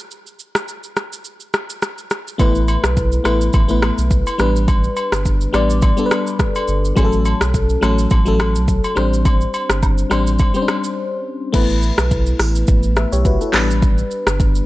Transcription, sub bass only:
2.40 2.77 A1 loud
2.84 3.19 B1 medium
3.25 3.49 A1 medium
3.54 3.91 A1 medium
3.98 4.22 B1 medium
4.39 4.88 A1 loud
5.12 5.47 G1 medium
5.54 5.91 A1 loud
6.68 6.92 G1 loud
6.97 7.34 A1 loud
7.41 7.76 B1 medium
7.82 8.07 A1 loud
8.11 8.57 A1 loud
8.55 8.79 B1 medium
8.97 9.45 A1 loud
9.70 10.05 G1 medium
10.11 10.48 A1 medium
11.54 11.91 A1 loud
11.98 12.33 B1 medium
12.40 12.64 A1 loud
12.68 13.06 A1 loud
13.12 13.37 B1 medium
13.54 14.02 A1 loud
14.27 14.62 G1 medium

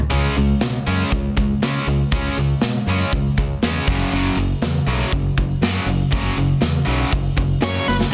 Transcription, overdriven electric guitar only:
0.11 0.34 C#3 medium
0.11 0.34 G#3 medium
0.11 0.35 C#4 medium
0.37 0.59 C#3 medium
0.37 0.59 G#3 medium
0.62 0.84 C#3 medium
0.62 0.85 G#3 medium
0.87 1.09 C#3 medium
0.87 1.10 G#3 medium
0.87 1.10 C#4 medium
1.11 1.34 C#3 medium
1.11 1.34 G#3 medium
1.37 1.59 C#3 medium
1.37 1.60 G#3 medium
1.62 1.86 C#3 medium
1.62 1.86 G#3 loud
1.62 1.86 C#4 medium
1.88 2.10 C#3 medium
1.88 2.10 G#3 medium
2.13 2.36 C#3 medium
2.13 2.37 G#3 medium
2.13 2.37 C#4 medium
2.38 2.60 C#3 medium
2.38 2.60 G#3 medium
2.63 2.85 C#3 medium
2.63 2.86 G#3 medium
2.89 3.12 C#3 medium
2.89 3.12 G#3 medium
2.89 3.12 C#4 medium
3.13 3.36 C#3 medium
3.13 3.36 G#3 medium
3.38 3.60 C#3 medium
3.38 3.61 G#3 medium
3.64 3.87 C#3 medium
3.64 3.87 G#3 medium
3.64 3.87 C#4 medium
3.88 4.12 F#2 medium
3.88 4.12 C#3 medium
3.88 4.12 F#3 medium
4.13 4.36 F#2 medium
4.13 4.37 C#3 medium
4.13 4.37 F#3 medium
4.38 4.60 F#2 medium
4.38 4.60 C#3 medium
4.62 4.85 F#2 medium
4.62 4.85 C#3 medium
4.86 5.11 F#2 medium
4.86 5.11 C#3 medium
4.86 5.12 F#3 loud
5.12 5.35 F#2 medium
5.12 5.35 C#3 medium
5.38 5.60 F#2 medium
5.38 5.61 C#3 medium
5.62 5.86 F#2 medium
5.62 5.86 C#3 medium
5.62 5.87 F#3 medium
5.87 6.10 F#2 medium
5.87 6.10 C#3 medium
6.11 6.35 F#2 medium
6.11 6.36 C#3 medium
6.11 6.36 F#3 medium
6.36 6.60 F#2 medium
6.36 6.60 C#3 medium
6.61 6.84 F#2 medium
6.61 6.84 C#3 medium
6.85 7.10 F#2 medium
6.85 7.10 C#3 loud
6.85 7.10 F#3 loud
7.11 7.35 F#2 medium
7.11 7.35 C#3 medium
7.37 7.60 F#2 medium
7.37 7.60 C#3 medium
7.61 7.85 F#2 medium
7.61 7.86 C#3 medium
7.61 7.86 F#3 loud
7.86 8.10 F#2 medium
7.86 8.10 C#3 medium

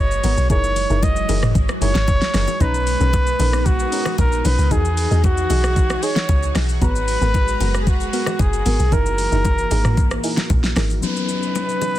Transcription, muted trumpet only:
0.00 0.50 C#5 loud
0.50 1.05 C#5 loud
1.03 1.55 D#5 loud
1.82 2.63 C#5 loud
2.61 3.68 B4 loud
3.66 4.19 F#4 loud
4.19 4.47 A#4 loud
4.46 4.73 B4 loud
4.72 5.24 G#4 loud
5.24 6.05 F#4 loud
6.03 6.56 C#5 loud
6.83 7.77 B4 loud
7.81 7.89 G#4 medium
7.88 8.42 F#4 loud
8.40 8.94 G#4 loud
8.93 10.50 A#4 loud
11.03 11.98 B4 loud

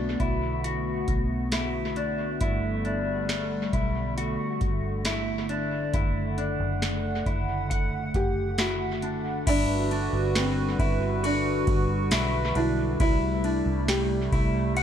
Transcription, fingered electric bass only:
0.00 0.17 B1 medium
0.20 1.04 B1 medium
1.08 2.37 B1 medium
2.41 3.69 G1 medium
3.73 4.36 B1 medium
4.61 5.90 G1 medium
5.94 6.57 F#1 medium
6.60 7.23 F#1 medium
7.26 8.10 F#1 medium
8.14 9.43 F#1 medium
9.47 10.10 G1 medium
10.13 10.76 G1 medium
10.79 11.63 G1 medium
11.67 12.09 G1 loud
12.12 12.54 B1 medium
12.56 12.98 B1 medium
13.00 13.63 C2 medium
13.66 14.29 C2 medium
14.32 14.82 C2 medium

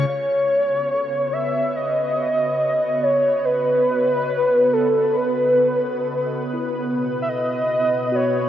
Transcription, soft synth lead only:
0.09 1.34 C#5 loud
1.33 1.77 E5 loud
1.76 3.05 D#5 loud
3.03 3.46 C#5 loud
3.45 4.74 B4 loud
4.73 5.18 A4 loud
5.16 6.43 B4 medium
7.22 7.30 E5 medium
7.28 8.17 D#5 loud
8.15 8.48 C#5 medium

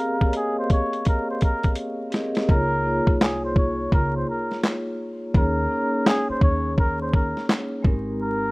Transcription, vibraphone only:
0.00 2.10 C4 medium
0.00 0.22 G4 medium
0.00 0.23 G#4 medium
0.00 0.24 A#4 medium
0.00 2.51 F5 medium
0.21 1.20 A#3 medium
0.21 1.21 G4 medium
0.21 1.21 G#4 medium
0.21 1.22 A#4 medium
0.21 0.28 C#5 medium
0.31 1.25 D#5 medium
2.10 2.40 C4 medium
2.10 2.40 G4 medium
2.10 2.41 G#4 medium
2.10 2.41 A#4 medium
2.10 2.42 D#5 medium
2.49 2.77 A#3 medium
2.49 2.77 D#4 medium
2.49 2.78 F4 medium
2.49 2.78 G#4 medium
2.49 2.79 C#5 medium
2.84 3.87 A#3 medium
2.84 3.87 D#4 medium
2.84 3.88 F4 medium
2.84 3.88 G#4 medium
2.84 3.89 C#5 medium
5.34 5.62 A#3 medium
5.34 5.63 C#4 medium
5.34 5.63 D#4 medium
5.34 5.63 G#4 medium
5.34 5.64 C#5 medium
5.69 6.72 A#3 medium
5.69 6.73 C#4 medium
5.69 6.73 D#4 medium
5.69 6.74 G#4 medium
5.73 6.74 C#5 medium
7.82 8.44 G#3 loud
7.82 8.45 C4 medium
7.82 8.45 D#4 medium
7.82 8.46 G4 medium
7.82 8.46 A#4 loud

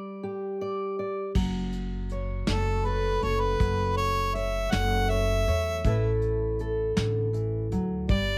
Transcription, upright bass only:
1.35 2.44 F#1 medium
2.48 3.19 F#1 medium
3.22 3.58 F#1 medium
3.60 4.68 F#1 medium
4.72 5.43 F#1 medium
5.48 5.83 E2 medium
5.84 6.93 A1 medium
6.97 7.68 A1 medium
7.72 8.07 D2 medium
8.09 8.37 G1 medium

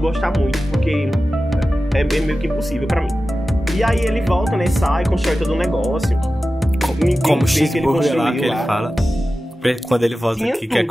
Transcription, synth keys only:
0.00 0.53 D3 medium
0.00 0.73 A#3 medium
0.15 0.92 D4 medium
0.35 1.33 G3 medium
0.54 1.32 D3 medium
0.74 1.12 A#3 medium
0.94 1.71 D4 medium
1.13 1.51 A#3 medium
1.33 2.10 D3 medium
1.52 2.30 A#3 medium
1.72 2.49 D4 medium
1.92 2.90 G3 medium
2.11 2.90 D3 medium
2.31 2.69 A#3 medium
2.51 2.90 D4 medium
2.70 2.90 A#3 medium
2.90 3.67 E3 loud
3.09 3.86 A3 medium
3.29 4.06 C#4 medium
3.48 4.47 G3 medium
3.68 4.45 E3 loud
3.88 4.26 A3 medium
4.08 4.85 C#4 medium
4.27 4.65 A3 medium
4.46 5.24 E3 medium
4.66 5.43 A3 medium
4.86 5.63 C#4 medium
5.06 6.04 G3 medium
5.25 6.02 E3 medium
5.45 5.83 A3 medium
5.64 6.04 C#4 medium
5.84 6.04 A3 medium
6.04 6.81 E3 medium
6.23 7.00 C4 medium
6.43 7.20 E4 medium
6.62 7.60 G3 medium
6.82 7.59 E3 medium
7.01 7.40 C4 medium
7.21 7.98 E4 medium
7.41 7.79 C4 medium
7.60 8.38 E3 loud
7.80 8.57 C4 medium
7.99 8.77 E4 medium
8.19 8.98 G3 medium
8.39 8.98 E3 medium
8.58 8.96 C4 medium
8.78 8.98 E4 medium
8.98 9.16 F3 medium
8.98 9.16 A3 medium
8.98 9.16 C4 medium
8.98 9.16 D4 loud

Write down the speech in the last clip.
gostar muito, porque é, é meio que impossível pra mim. E aí ele volta, né, sai, constrói todo o negócio. Co- Ninguém Como o vê que ele cheeseburger lá que ele lá. fala. Quando ele volta Tinha aqui, quer tudo.